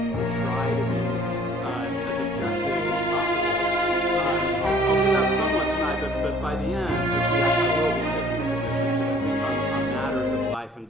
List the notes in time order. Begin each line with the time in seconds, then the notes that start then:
Already playing: A#1 A#2 A#3 D#4 G4 A#4 D#5
0.13 A#1 A#2 A#3 C#4 A#4 C#5
0.39 F2
0.64 A#3
0.88 F3 C#4 F4 C5
1.15 F4
1.40 C#4
1.66 A#3 C#4 A#4 C#5
1.91 F2
2.16 A#3
2.40 G#1 G#2 F4 C5 D#5 F5
2.66 D#3
2.78 A#4
2.89 C4
3.14 D#4 G#4
3.40 G#4
3.64 D#4
3.89 C4 C5
4.14 D#3
4.39 C4
4.64 C2 G4 D#5 G5
4.88 G2
5.14 C4
5.39 D#4 D#5
5.64 G4
5.88 D#4
6.13 C4 C5
6.38 G2
6.63 C4
6.88 A#1 A#2 C#4 F4 C#5 D#5 F5
7.12 A#2
7.38 C#4
7.63 D#4 A#4
7.88 G4
8.02 D#4 C5 D#5
8.14 D#4
8.41 C#4 A#4 C#5 D#5
8.67 A#2
8.81 G4
8.94 C#4
9.20 G#1 G#2 C#4 G#4 A#4 C#5 D#5
9.47 D#3
9.75 A#3
10.01 C4 D#4 A#4 C5 D#5
10.28 G#4
10.41 G#4